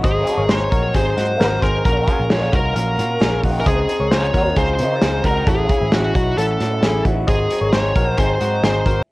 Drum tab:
HH |xxxxxxxx|xxxxxxxo|xxxxxxxx|xxxxxxxx|
SD |--o--oo-|--o---o-|--o---o-|--o--oo-|
BD |o--oo--o|oo-o---o|o--oo--o|oo-o---o|

HH |xxxxxxxx|
SD |--o---o-|
BD |o--oo--o|